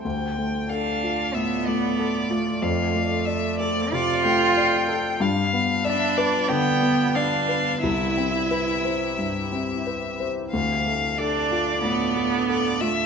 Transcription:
<<
  \new Staff \with { instrumentName = "Violin" } { \time 4/4 \key d \dorian \tempo 4 = 92 g''4 f''4 e''8 d''4. | f''4 e''8 d''8 d''8 g''4. | f''4 e''8 d''8 g''4 f''4 | e''2.~ e''8 r8 |
f''4 d''2 d''8 e''8 | }
  \new Staff \with { instrumentName = "Ambient pad" } { \time 4/4 \key d \dorian << { <f' d''>1~ | <f' d''>1 | <f' d''>1 | <e' g'>1 |
<f' a'>1 | } \\ { a1 | c'1 | b1 | c'1 |
d'1 | } >> }
  \new Staff \with { instrumentName = "Grand piano" } { \time 4/4 \key d \dorian d,8 a8 a'8 f'8 a,8 a8 a'8 f'8 | f,8 a8 d''8 a'8 c8 a8 d''8 a'8 | g,8 b8 d''8 b'8 d8 b8 d''8 b'8 | c,8 c'8 b'8 c''8 g,8 c'8 b'8 c''8 |
d,8 a8 a'8 f'8 a,8 a8 a'8 f'8 | }
  \new Staff \with { instrumentName = "Cello" } { \time 4/4 \key d \dorian r4 d'4 b4. a8 | a2 f'2 | r4 d'4 b4 d'4 | e'2. r4 |
r4 d'4 b4. a8 | }
>>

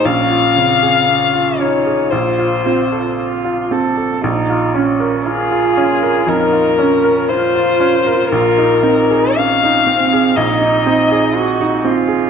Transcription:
<<
  \new Staff \with { instrumentName = "Violin" } { \time 4/4 \key bes \minor \tempo 4 = 59 f''4. des''8 c''4 r4 | r4 aes'4 bes'4 c''4 | bes'4 f''4 ees''4. r8 | }
  \new Staff \with { instrumentName = "Cello" } { \time 4/4 \key bes \minor des'8 c'8 des'8 ees'8 f'4 f'8 a'8 | ees'8 des'8 f'4 ees'8 des'8 f'4 | f'8 ees'8 des'8 c'8 ees'4 ges'8 f'8 | }
  \new Staff \with { instrumentName = "Upright piano" } { \time 4/4 \key bes \minor bes,,16 f'16 des16 aes'8 f'16 des'16 aes'16 bes,,16 f'16 c'16 a'8 f'16 c'16 a'16 | bes,,16 f'16 des'16 bes'8 f'16 des'16 bes'16 f,16 f'16 des'16 bes'8 f'16 des'16 bes'16 | bes,,16 ees'16 c'16 aes'8 ees'16 c'16 aes'16 bes,,16 ees'16 c'16 aes'8 ees'16 c'16 aes'16 | }
>>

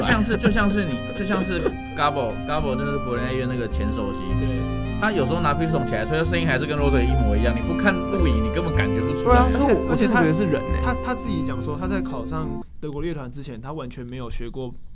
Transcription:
<<
  \new Staff \with { instrumentName = "Violin" } { \time 9/8 \key d \phrygian \tempo 4. = 71 ees''2. g''8 f''8 ees''8 | d''4 c''4 c''4 ees''8 d''8 ees''8 | f''32 g''32 f''4.~ f''16 r4 g''8 f''8 ees''8 | d''4 c''16 d''8. c''2~ c''8~ |
c''2.~ c''8 r4 | }
  \new Staff \with { instrumentName = "French horn" } { \time 9/8 \key d \phrygian c'1 r8 | g'1~ g'8 | f'1 r8 | a'1 g'8~ |
g'2.~ g'8 r8 f'8 | }
  \new Staff \with { instrumentName = "Marimba" } { \time 9/8 \key d \phrygian bes4 g'8 bes8 g'8 c'4 g'8 c'8 | a4 a'4 c'8 f'8 c'8 a'8 a8 | a4 a'4 c'8 f'8 c'8 a'8 a8 | c'4 c''4 c'8 f'8 c'8 a'8 a8 |
c'4 c''4 c'8 f'8 c'8 a'8 a8 | }
  \new Staff \with { instrumentName = "String section" } { \clef bass \time 9/8 \key d \phrygian << { r1 r8 | f'1~ f'8~ | f'1~ f'8~ | f'1~ f'8~ |
f'1~ f'8 | } \\ { r1 r8 | <d c'>1~ <d c'>8 | <ees a>1~ <ees a>8 | <c g>1~ <c g>8~ |
<c g>1~ <c g>8 | } >> }
  \new Staff \with { instrumentName = "Upright bass" } { \clef bass \time 9/8 \key d \phrygian c,4 g,4 c,4 g,4. | d,4 a,,4 d,4 a,,4. | f,4 c,4 f,4 c,4. | g,4 d,4 g,4 d,4. |
g,4 d,4 g,4 d,4. | }
>>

